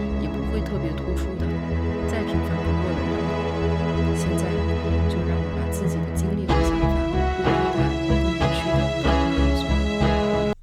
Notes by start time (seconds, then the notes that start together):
Already playing: C#2 E3 G#3 E4 G#4 C#5 E5
0.11 C#2
0.44 C#2
0.75 C#3
1.07 C#2
1.38 E2 E3 G#3 E4 G#4 B4 E5
1.71 E2
2.03 E2
2.34 E2
2.66 E2
2.98 E2
3.30 E3
3.61 E2
3.94 E2
4.26 E2
4.58 E2
4.90 E2
5.21 E2
5.53 E2
5.84 E3
6.17 E2
6.49 C#2 E3 E4 G#4 C#5 E5, impact
6.81 C#2 E3 G#4
7.12 C#2 E3 E4 F#4
7.45 C#2 E3 G#4
7.75 C#2 C#3 E3 E4 G#4
8.09 C#2 E3 E4
8.41 C#2 E3 G#4
8.73 C#2 C#3 E3 G#4
9.04 C#2 E3 C#4 G#4
9.37 C#2 E3 G#4
9.68 C#2 E3 G#3 E4
10.01 C#2 E3 G#4
10.33 C#2 C#3 E3 G#4